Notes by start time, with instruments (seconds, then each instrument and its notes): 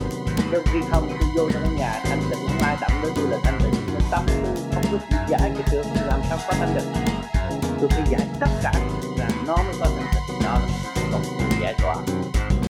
Already playing: tine electric piano C3 D#3 F#3 B3, string section F#5 B5 C6
0.11 muted clean electric guitar stroke, closed hi-hat, muted conga
0.26 slap bass G#1, clean electric guitar C4 F#4 B4, closed hi-hat
0.37 slap bass D#2, clean electric guitar C4 F#4 B4, snare, high conga
0.55 muted clean electric guitar stroke, closed hi-hat
0.66 slap bass G#2, clean electric guitar C4 F#4 B4, kick, closed hi-hat
0.81 tine electric piano C3 D#3 F#3 B3, muted clean electric guitar stroke, closed hi-hat
0.92 tine electric piano C3 D#3 F#3 B3, muted clean electric guitar stroke, kick, closed hi-hat, muted conga, low conga
1.09 clean electric guitar C4 F#4 B4, closed hi-hat
1.21 tine electric piano B3, muted clean electric guitar stroke, kick, closed hi-hat, muted conga, low conga
1.37 tine electric piano C3 D#3 F#3 B3, muted clean electric guitar stroke, closed hi-hat
1.48 slap bass C2, clean electric guitar C4 F#4 B4, snare, high conga
1.65 kick, closed hi-hat, high conga
1.77 slap bass F#1, muted clean electric guitar stroke, open hi-hat
1.92 clean electric guitar C4 F#4 C5, closed hi-hat
2.04 slap bass G#1, tine electric piano C3 D#3 F#3 B3, clean electric guitar C4 F#4 C5, closed hi-hat
2.21 snare, closed hi-hat
2.33 muted clean electric guitar stroke, closed hi-hat, muted conga
2.47 slap bass C2, clean electric guitar C4 F#4 C5, closed hi-hat
2.60 slap bass G#1, clean electric guitar C4 F#4 C5, snare, high conga
2.77 muted clean electric guitar stroke, closed hi-hat
2.88 slap bass G#2, clean electric guitar C4 F#4 B4, kick, closed hi-hat
3.04 tine electric piano C3 D#3 F#3 B3, muted clean electric guitar stroke, closed hi-hat
3.16 slap bass F#2, tine electric piano C3 D#3 F#3 B3, closed hi-hat, muted conga
3.31 muted clean electric guitar stroke, closed hi-hat
3.44 slap bass G#2, tine electric piano F#3 A#3, clean electric guitar C4 F#4 C5, kick, closed hi-hat, muted conga, low conga
3.59 slap bass C2, tine electric piano C3 D#3 F#3 B3, muted clean electric guitar stroke, kick, closed hi-hat
3.72 slap bass G#2, tine electric piano D#4 F#4, muted clean electric guitar stroke, snare, high conga
3.87 slap bass F#2, tine electric piano F4, muted clean electric guitar stroke, closed hi-hat, high conga
3.99 clean electric guitar C4 F#4 B4, tine electric piano C4 D#4, kick, open hi-hat
4.15 slap bass F1, tine electric piano G#3 B3, muted clean electric guitar stroke, closed hi-hat
4.27 slap bass F#1, tine electric piano C#3 E3 G#3 A#3, clean electric guitar G#4 A#4 E5, string section E5 G#5 A#5, kick, closed hi-hat, muted conga
4.44 snare, closed hi-hat
4.55 muted clean electric guitar stroke, closed hi-hat, muted conga
4.71 slap bass F#1, clean electric guitar G#4 A#4 E5, closed hi-hat
4.82 slap bass C#2, clean electric guitar G#4 A#4 E5, snare, high conga
4.99 muted clean electric guitar stroke, closed hi-hat
5.11 slap bass F#2, clean electric guitar G#4 A#4 E5, kick, closed hi-hat
5.26 tine electric piano C#3 E3 G#3 A#3, muted clean electric guitar stroke, closed hi-hat
5.38 tine electric piano C#3 E3 G#3 C#4, muted clean electric guitar stroke, kick, closed hi-hat, muted conga, low conga
5.55 clean electric guitar G#4 A#4 E5, closed hi-hat
5.67 tine electric piano G#3 A#3, muted clean electric guitar stroke, kick, closed hi-hat, muted conga, low conga
5.83 tine electric piano C#3 E3 G#3 A3, muted clean electric guitar stroke, closed hi-hat
5.91 tine electric piano A#3, clean electric guitar G#4, high conga
5.95 slap bass F#1, clean electric guitar A#4 E5, snare
6.11 kick, closed hi-hat, high conga
6.22 slap bass E1, muted clean electric guitar stroke, open hi-hat
6.38 clean electric guitar G#4 A#4 F#5, closed hi-hat
6.49 slap bass F#1, tine electric piano C#3 E3 G#3 A3, clean electric guitar G#4 A#4 F#5, closed hi-hat, muted conga
6.59 tine electric piano A#3
6.66 snare, closed hi-hat
6.79 muted clean electric guitar stroke, closed hi-hat, muted conga
6.94 slap bass A#1, clean electric guitar G#4 A#4 F#5, closed hi-hat
7.06 slap bass F#1, clean electric guitar G#4 A#4 F#5, snare, high conga
7.21 muted clean electric guitar stroke, closed hi-hat
7.33 slap bass F#2, clean electric guitar G#4 A#4 E5, kick, closed hi-hat
7.49 tine electric piano C#3 E3 G#3 C#4, muted clean electric guitar stroke, closed hi-hat
7.62 slap bass E2, tine electric piano C#3 E3 G#3 A#3, closed hi-hat, muted conga
7.77 muted clean electric guitar stroke, closed hi-hat
7.89 slap bass F#2, tine electric piano G#3 A#3, clean electric guitar G#4 A#4 F#5, kick, closed hi-hat, muted conga, low conga
8.05 tine electric piano C#3 E3 G#3 A#3, muted clean electric guitar stroke, kick, closed hi-hat
8.17 muted clean electric guitar stroke, snare, high conga
8.33 muted clean electric guitar stroke, closed hi-hat, high conga
8.45 slap bass F#1, clean electric guitar G#4 A#4 E5, kick, open hi-hat
8.61 slap bass F#1, muted clean electric guitar stroke, closed hi-hat
8.73 slap bass G#1, tine electric piano C3 D#3 F#3 A#3, clean electric guitar C4 F#4 B4, string section F#5 B5 C6, kick, closed hi-hat, muted conga
8.81 tine electric piano B3
8.89 snare, closed hi-hat
9.01 muted clean electric guitar stroke, closed hi-hat, muted conga
9.16 slap bass G#1, clean electric guitar C4 F#4 B4, closed hi-hat
9.29 slap bass D#2, clean electric guitar C4 F#4 B4, snare, high conga
9.44 muted clean electric guitar stroke, closed hi-hat
9.56 slap bass G#2, clean electric guitar C4 F#4 B4, kick, closed hi-hat
9.72 tine electric piano C3 D#3 F#3 B3, muted clean electric guitar stroke, closed hi-hat
9.84 tine electric piano C3 D#3 F#3 A#3, muted clean electric guitar stroke, kick, closed hi-hat, muted conga, low conga
9.99 clean electric guitar C4 F#4 B4, closed hi-hat
10.12 muted clean electric guitar stroke, kick, closed hi-hat, muted conga, low conga
10.27 tine electric piano C3 D#3 F#3 B3, muted clean electric guitar stroke, closed hi-hat
10.40 slap bass C2, clean electric guitar C4 F#4 B4, snare, high conga
10.56 kick, closed hi-hat, high conga
10.67 slap bass F#1, muted clean electric guitar stroke, open hi-hat
10.83 clean electric guitar C4 F#4 C5, closed hi-hat
10.95 slap bass G#1, tine electric piano B2 D#3 F#3 B3, clean electric guitar C4 F#4 C5, closed hi-hat, muted conga
11.02 tine electric piano C3
11.11 snare, closed hi-hat
11.23 muted clean electric guitar stroke, closed hi-hat, muted conga
11.39 slap bass C2, clean electric guitar C4 F#4 C5, closed hi-hat
11.50 slap bass G#1, clean electric guitar C4 F#4 C5, snare, high conga
11.67 muted clean electric guitar stroke, closed hi-hat
11.78 slap bass G#2, clean electric guitar C4 F#4 B4, kick, closed hi-hat
11.94 tine electric piano C3 D#3 F#3 B3, muted clean electric guitar stroke, closed hi-hat
12.06 slap bass F#2, tine electric piano C3 D#3 F#3 C4, closed hi-hat, muted conga
12.22 muted clean electric guitar stroke, closed hi-hat
12.34 slap bass G#2, tine electric piano B3, clean electric guitar C4 F#4 C5, kick, closed hi-hat, muted conga, low conga
12.50 slap bass C2, tine electric piano C3 D#3 F#3 A#3, muted clean electric guitar stroke, kick, closed hi-hat
12.57 tine electric piano B3
12.62 slap bass D#2, muted clean electric guitar stroke, snare, high conga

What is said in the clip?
Yeah. chứ khi không tôi vô trong cái nhà thanh tịnh không ai đậm đó tôi là thanh tịnh. Nhưng mà tâm tôi không có chịu giải cái trượt thì làm sao có thanh tịnh? Yeah. tôi phải giải tất cả cái trượt ra nó mới có thanh tịnh. Đó là công phu giải tỏa.